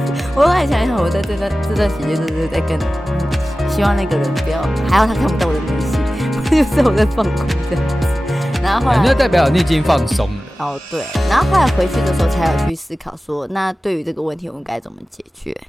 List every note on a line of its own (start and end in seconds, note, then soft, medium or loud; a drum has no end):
0.00 0.69 A#2 medium
0.00 0.28 C#3 medium
0.00 0.69 C#3 medium
0.00 0.69 F3 medium
0.00 0.69 C#4 medium
0.00 0.10 F4 medium
0.00 0.69 F4 medium
0.00 0.10 C#5 medium
0.06 shaker medium
0.19 0.36 A#3 medium
0.19 0.36 F4 medium
0.19 0.36 C#5 medium
0.19 finger snap loud
0.19 kick loud
0.19 shaker medium
0.32 shaker soft
0.45 0.80 C#2 loud
0.45 0.62 A#3 medium
0.45 0.62 F4 medium
0.45 0.62 C5 medium
0.45 shaker medium
0.59 shaker medium
0.71 2.78 C3 medium
0.71 2.78 D#3 medium
0.71 0.88 G3 loud
0.71 2.78 G3 medium
0.71 2.78 A#3 medium
0.71 6.67 D#4 medium
0.71 0.88 D#4 loud
0.71 0.88 C5 loud
0.71 kick loud
0.71 shaker medium
0.85 shaker soft
0.97 1.33 D#2 medium
0.97 1.14 G3 medium
0.97 1.14 D#4 medium
0.97 1.15 C5 medium
0.97 shaker soft
1.11 shaker medium
1.24 1.40 G3 medium
1.24 1.41 D#4 medium
1.24 1.41 C5 medium
1.24 finger snap loud
1.24 kick loud
1.24 shaker medium
1.37 shaker medium
1.50 1.85 D#2 medium
1.50 1.66 G3 medium
1.50 1.67 D#4 medium
1.50 1.67 G4 medium
1.50 shaker soft
1.63 shaker medium
1.76 1.93 G3 loud
1.76 1.93 D#4 medium
1.76 1.93 A#4 loud
1.76 kick loud
1.76 shaker medium
1.89 shaker soft
2.02 2.37 D#3 medium
2.02 2.19 G3 medium
2.02 2.19 D#4 medium
2.02 2.19 D#5 loud
2.02 shaker medium
2.15 shaker medium
2.28 2.45 G3 medium
2.28 2.45 D#4 medium
2.28 2.45 C5 medium
2.28 finger snap loud
2.28 kick loud
2.28 shaker medium
2.41 shaker soft
2.54 2.89 D#2 loud
2.54 2.71 G3 medium
2.54 2.71 D#4 medium
2.54 2.71 C5 medium
2.54 finger snap medium
2.54 shaker soft
2.68 shaker medium
2.80 4.61 C#3 medium
2.80 2.97 F3 loud
2.80 4.61 F3 medium
2.80 6.68 G#3 medium
2.80 2.97 D#4 loud
2.80 4.61 F4 medium
2.80 2.97 C#5 loud
2.80 kick loud
2.80 shaker medium
2.94 shaker soft
3.06 3.41 C#2 medium
3.06 3.23 F3 medium
3.06 3.23 D#4 medium
3.06 3.23 C#5 medium
3.06 shaker soft
3.20 shaker medium
3.32 3.49 F3 medium
3.32 3.49 D#4 medium
3.32 3.49 C#5 medium
3.32 kick loud
3.32 clap loud
3.32 shaker medium
3.46 shaker soft
3.58 3.93 C#2 medium
3.58 3.75 F3 medium
3.58 3.75 D#4 medium
3.58 3.75 D#5 loud
3.58 shaker soft
3.72 shaker medium
3.85 4.01 F3 loud
3.85 4.01 D#4 medium
3.85 4.02 F4 loud
3.85 kick loud
3.85 shaker medium
3.98 shaker soft
4.11 4.46 C#3 medium
4.11 4.27 F3 medium
4.11 4.28 D#4 medium
4.11 4.28 C#5 loud
4.11 shaker medium
4.24 shaker medium
4.37 4.53 F3 medium
4.37 4.54 D#4 medium
4.37 4.54 C#5 medium
4.37 kick loud
4.37 clap loud
4.37 shaker medium
4.50 shaker soft
4.63 4.98 C2 medium
4.63 6.70 C3 medium
4.63 6.70 D#3 medium
4.63 5.05 G#3 medium
4.63 6.70 A#3 medium
4.63 5.05 C4 medium
4.63 5.05 A#4 medium
4.63 shaker soft
4.76 shaker medium
4.89 kick loud
4.89 shaker medium
5.02 shaker soft
5.15 5.50 C2 medium
5.15 5.32 G#3 medium
5.15 5.32 C4 medium
5.15 5.32 A#4 medium
5.15 shaker soft
5.28 shaker medium
5.41 5.58 G#3 medium
5.41 5.58 C4 medium
5.41 5.58 G4 loud
5.41 kick loud
5.41 clap loud
5.41 shaker medium
5.54 shaker medium
5.67 6.02 C2 medium
5.67 5.84 G#3 medium
5.67 5.84 C4 medium
5.67 5.84 A#4 loud
5.67 shaker medium
5.80 shaker medium
5.93 6.10 G#3 loud
5.93 6.10 C4 loud
5.93 6.10 D#4 loud
5.93 kick loud
5.93 shaker medium
6.07 shaker soft
6.19 6.54 C3 medium
6.19 6.36 G#3 medium
6.19 6.36 C4 medium
6.19 6.36 A#4 medium
6.19 shaker medium
6.33 shaker medium
6.45 6.62 G#3 medium
6.45 6.62 C4 medium
6.45 6.62 G#4 medium
6.45 kick loud
6.45 clap loud
6.45 shaker medium
6.59 shaker soft
6.71 7.06 C#2 loud
6.71 9.04 A#2 medium
6.71 9.04 C#3 medium
6.71 7.13 F3 medium
6.71 9.04 F3 medium
6.71 7.13 C#4 medium
6.71 9.04 C#4 medium
6.71 9.04 F4 medium
6.71 7.13 A#4 loud
6.71 shaker medium
6.85 shaker medium
6.98 kick loud
6.98 shaker medium
7.11 shaker soft
7.24 7.59 C#2 medium
7.24 7.40 F3 medium
7.24 7.41 C#4 medium
7.24 7.41 A#4 loud
7.24 shaker soft
7.37 shaker medium
7.50 7.66 F3 medium
7.50 7.67 C#4 medium
7.50 7.67 A#4 loud
7.50 kick loud
7.50 clap loud
7.50 shaker medium
7.63 shaker medium
7.76 8.11 C#2 medium
7.76 7.93 F3 medium
7.76 7.93 C#4 medium
7.76 7.93 A#4 medium
7.76 shaker medium
7.89 shaker medium
8.02 8.19 F3 loud
8.02 8.19 C#4 loud
8.02 8.19 A#4 loud
8.02 kick loud
8.02 shaker medium
8.15 shaker soft
8.28 8.63 C#3 medium
8.28 8.45 F3 medium
8.28 8.45 C#4 medium
8.28 8.45 A#4 loud
8.28 shaker medium
8.41 shaker medium
8.54 8.71 F3 medium
8.54 8.71 C#4 medium
8.54 8.71 F4 loud
8.54 kick loud
8.54 clap loud
8.54 shaker medium
8.67 shaker soft
8.80 9.15 C#2 loud
8.80 8.97 F3 medium
8.80 8.97 C#4 medium
8.80 8.97 A#4 medium
8.80 shaker medium
8.94 shaker medium
9.06 10.10 C3 medium
9.06 10.10 D#3 medium
9.06 9.23 G3 loud
9.06 10.10 G3 medium
9.06 10.10 A#3 medium
9.06 9.23 D#4 loud
9.06 10.10 D#4 medium
9.06 9.23 C5 loud
9.06 kick loud
9.06 closed hi-hat medium
9.06 shaker medium
9.20 closed hi-hat soft
9.20 shaker soft
9.32 9.67 D#2 medium
9.32 9.49 G3 medium
9.32 9.49 D#4 medium
9.32 9.49 C5 medium
9.32 shaker soft
9.46 closed hi-hat medium
9.46 shaker medium
9.58 9.75 G3 medium
9.58 9.75 D#4 medium
9.58 9.75 F4 loud
9.58 kick loud
9.58 clap loud
9.58 closed hi-hat medium
9.58 shaker medium
9.72 closed hi-hat medium
9.72 shaker medium
9.84 10.02 D#2 medium
9.84 10.01 G3 medium
9.84 10.01 D#4 medium
9.84 10.01 C5 loud
9.84 shaker medium
9.98 closed hi-hat medium
9.98 shaker medium
10.11 kick loud
10.11 snare medium
10.11 reverse cymbal medium
11.15 12.70 D#3 medium
11.15 12.70 F3 medium
11.15 11.32 G#3 loud
11.15 12.70 G#3 medium
11.15 12.70 C#4 medium
11.15 11.32 D#4 loud
11.15 12.70 F4 medium
11.15 11.32 F4 loud
11.15 11.32 C#5 loud
11.15 kick loud
11.15 closed hi-hat medium
11.15 crash loud
11.15 shaker medium
11.28 closed hi-hat soft
11.28 shaker soft
11.41 11.76 C#2 loud
11.41 11.58 G#3 medium
11.41 11.58 D#4 medium
11.41 11.58 F4 medium
11.41 11.58 C#5 loud
11.41 open hi-hat medium
11.41 shaker medium
11.54 closed hi-hat medium
11.54 shaker medium
11.67 11.84 G#3 medium
11.67 11.84 D#4 medium
11.67 11.84 F4 medium
11.67 11.84 C#5 loud
11.67 kick loud
11.67 clap loud
11.67 clap medium
11.67 closed hi-hat medium
11.67 shaker medium
11.81 closed hi-hat medium
11.81 shaker medium
11.93 12.28 C#2 medium
11.93 12.10 G#3 medium
11.93 12.10 D#4 medium
11.93 12.10 F4 medium
11.93 12.10 C#5 loud
11.93 open hi-hat medium
11.93 shaker medium
12.07 closed hi-hat medium
12.07 shaker medium
12.19 12.36 G#3 loud
12.19 12.36 D#4 loud
12.19 12.36 F4 loud
12.19 12.36 C#5 loud
12.19 kick loud
12.19 closed hi-hat medium
12.19 shaker medium
12.33 closed hi-hat soft
12.33 shaker soft
12.45 12.70 C#2 loud
12.45 12.62 G#3 medium
12.45 12.62 D#4 medium
12.45 12.62 F4 medium
12.45 12.62 G#4 loud
12.45 open hi-hat medium
12.45 shaker medium
12.59 closed hi-hat medium
12.59 shaker medium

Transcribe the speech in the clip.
我后来想一想，我在这段这段期间，就是在跟，我希望那个人不要，还好他看不到我的内心，就是我在放空这样子。然后后来，那代表你已经放松了。哦，对。然后后来回去的时候，才有去思考说，那对于这个问题，我们该怎么解决？